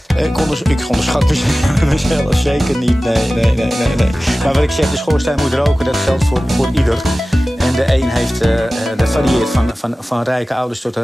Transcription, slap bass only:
0.10 B1
0.38 A1
0.93 B1
1.49 D2
1.63 B1
1.91 F#1
2.32 B1
2.60 A1
3.16 B1
3.85 F#1
4.13 E2
4.27 B1
4.55 E2
4.83 D2
5.38 E2
5.94 G2
6.08 E2
6.36 B1
6.77 E2
7.05 D2
7.60 E2
8.16 B1
8.44 B1
8.99 B1
9.27 A1

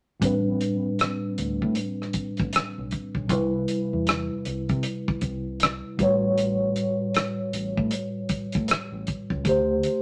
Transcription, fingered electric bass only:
0.22 A1
1.38 D2
1.62 A2
2.14 muted fingered electric bass stroke
2.40 A1
2.54 muted fingered electric bass stroke
2.78 B1
3.15 B1
3.30 C2
3.93 E2
4.46 C2
4.70 C3
5.09 muted fingered electric bass stroke
5.22 C2
5.99 A1
7.53 A1
7.78 A2
8.30 muted fingered electric bass stroke
8.55 A2
8.69 muted fingered electric bass stroke
8.92 A1
9.31 C#2
9.45 D2

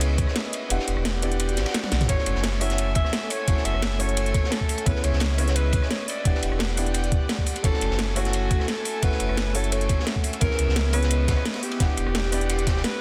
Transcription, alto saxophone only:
2.09 C#5
2.61 E5
2.96 E5
3.31 C#5
3.65 E5
4.00 C#5
4.52 A4
4.86 B4
5.04 C#5
5.56 B4
5.91 C#5
6.08 D5
7.64 A4
8.16 F#4
8.68 A4
9.03 B4
9.55 A4
9.72 C#5
10.41 A#4
10.94 B4
11.63 G4
12.84 B4

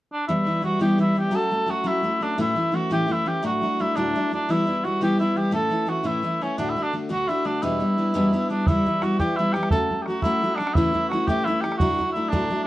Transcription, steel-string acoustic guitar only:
0.29 E3 G3 B3 E4
0.46 E3 G3 B3 E4
0.62 E3 G3 B3 E4
0.80 E3 G3 B3 E4
0.98 E3 G3 B3 E4
1.15 E3 G3 B3 E4
1.31 F#3 A3 C#4 F#4
1.51 F#3 A3 C#4 F#4
1.66 F#3 A3 C#4 F#4
1.84 F#3 A3 C#4 F#4
2.03 F#3 A3 F#4
2.20 F#3 A3 C#4 F#4
2.38 A2 E3 A3 C#4 E4
2.55 E3 A3 C#4 E4
2.72 E3 A3 C#4 E4
2.90 A2 E3 A3 C#4 E4
3.07 E3 A3 C#4 E4
3.25 E3 A3 C#4 E4
3.43 D2 A2 F#3 A3 D4 E4
3.61 F#3 A3 D4 E4
3.79 F#3 A3 D4 E4
3.96 D2 A2 F#3 A3 D4 E4
4.16 F#3 A3 D4 E4
4.31 F#3 A3 E4
4.49 E3 G3 B3 E4
4.66 E3 G3 B3 E4
4.84 E3 G3 B3 E4
5.01 E3 G3 B3 E4
5.19 E3 G3 B3 E4
5.36 E3 G3 B3 E4
5.51 A2 E3 A3 C#4 E4
5.70 E3 A3 C#4 E4
5.86 E3 A3 C#4 E4
6.03 A2 E3 A3 C#4 E4
6.22 E3 A3 C#4 E4
6.41 E3 A3 C#4 E4
6.58 D2 A2 D3 A3 D4 F#4
6.76 D3 A3 D4 F#4
6.93 D3 A3 D4 F#4
7.09 D2 A2 D3 A3 D4 F#4
7.28 D3 A3 D4 F#4
7.45 D3 A3 D4 F#4
7.62 E2 B2 G3 B3 D4 E4
7.80 G3 B3 D4 E4
7.98 G3 B3 D4 E4
8.14 E2 B2 G3 B3 D4 E4
8.32 G3 B3 D4 E4
8.50 G3 B3 D4 E4
8.68 E3 G3 B3 E4
8.86 E3 G3 B3 E4
9.02 E3 G3 B3 E4
9.20 E3 G3 B3 E4
9.39 E3 G3 B3 E4
9.55 E3 G3 B3 E4
9.72 F#3 A3 C#4 F#4
9.90 F#3 A3 C#4 F#4
10.07 F#3 A3 C#4 F#4
10.24 F#3 A3 C#4 F#4
10.42 F#3 A3 C#4 F#4
10.59 F#3 A3 C#4 F#4
10.77 A2 E3 A3 C#4 E4
10.93 E3 A3 C#4 E4
11.12 E3 A3 C#4 E4
11.28 A2 E3 A3 C#4 E4
11.47 E3 A3 C#4 E4
11.64 E3 A3 C#4 E4
11.80 D2 A2 F#3 A3 D4 E4
11.98 F#3 A3 D4 E4
12.16 F#3 A3 D4 E4
12.32 D2 A2 F#3 A3 D4 E4
12.50 F#3 A3 D4 E4

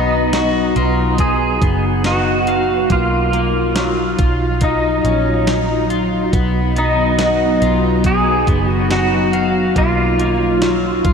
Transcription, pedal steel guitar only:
Already playing: D#4
1.20 G#4
2.06 F#4
2.92 F4
4.63 D#4
6.78 D#4
8.06 G#4
8.69 F#4
8.92 F#4
9.78 F4

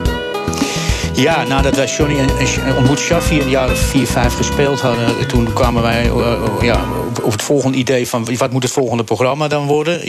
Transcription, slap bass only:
0.05 E2
0.47 E2
0.62 muted slap bass stroke
0.76 E3
1.03 E2
1.17 muted slap bass stroke
1.31 E3
1.58 E2
2.00 C2
2.29 B1
2.56 B1
3.12 A1
3.40 B1
3.68 A1
4.10 B1
4.24 C#2
4.38 D2
4.52 C#2
4.94 B2
5.07 muted slap bass stroke
5.21 C#3
5.50 G#2
5.77 C#2
5.91 D2
6.05 B1
6.19 C#2
6.33 B1
6.61 B1
6.74 B1

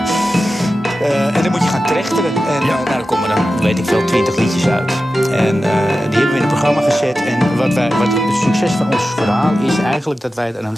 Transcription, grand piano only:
Already playing: E2
0.59 B1
1.35 A1
2.61 E2
3.37 F2
4.63 C2
5.39 D2
6.65 A1
7.40 E1
8.67 B1
9.43 E2

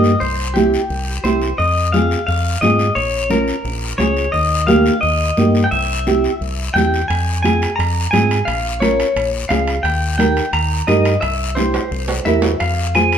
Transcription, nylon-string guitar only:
Already playing: A#3 D#4 G4
0.55 C4 E4 G4
1.25 C4 E4 G4
1.93 C4 F4 G#4
2.62 C4 F4 G#4
3.30 C#4 F4 A#4
3.99 C#4 F4 G#4
4.67 A#3 D#4 G4
5.37 A#3 D#4 G4
6.07 C4 E4 G4
6.76 C4 E4 G4
7.44 C4 F4 G#4
8.13 C4 F4 G#4
8.81 C#4 F4 A#4
9.50 C#4 F4 G#4
10.19 D#4 G4 A#4
10.88 D#4 G4 A#4
11.57 E4 G4 C5
12.26 E4 G4 A#4
12.95 F4 G#4 C5

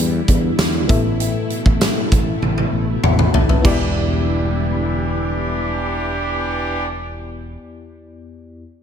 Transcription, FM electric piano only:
Already playing: E3 B3 E4 G4 D5
0.88 A2 B3 E4 A4 E5
3.03 F#5 B5
3.34 E5 A5
3.49 B4 E5
3.62 E2 B3 E4 G4
3.67 D5

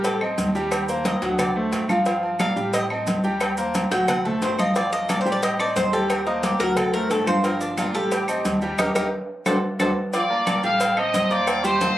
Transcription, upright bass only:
Already playing: A1
0.38 D#2
1.22 D2
1.73 G1
2.56 A1
3.07 D#2
3.91 D2
4.41 G1
5.26 A1
5.76 D#2
6.60 D2
7.10 G1
7.94 A1
8.45 D#2
8.79 D#2
8.96 D#2
9.46 D2
9.80 D2
10.64 A1
11.14 D#2

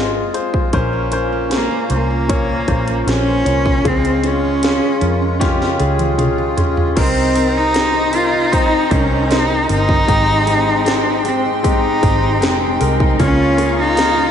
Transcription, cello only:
1.54 A#3
1.93 A#3
3.09 C#4
3.88 C4
4.27 C#4
6.99 C4
7.57 D#4
8.15 F4
8.54 D#4
8.93 C#4
9.33 D#4
9.72 D#4
11.28 C4
11.66 D#4
13.22 C#4
13.80 D#4

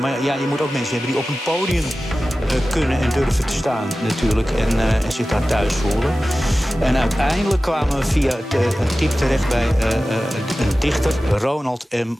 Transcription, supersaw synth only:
Already playing: B4
0.11 B2 F#3 D4
1.71 E3 B3 G4 E5
8.11 C3 C4 E4 D5

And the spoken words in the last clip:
Maar ja, je moet ook mensen hebben die op een podium eh, kunnen en durven te staan, natuurlijk. En, eh, en zich daar thuis voelen. En uiteindelijk kwamen we via eh, een tip terecht bij een dichter, Ronald M.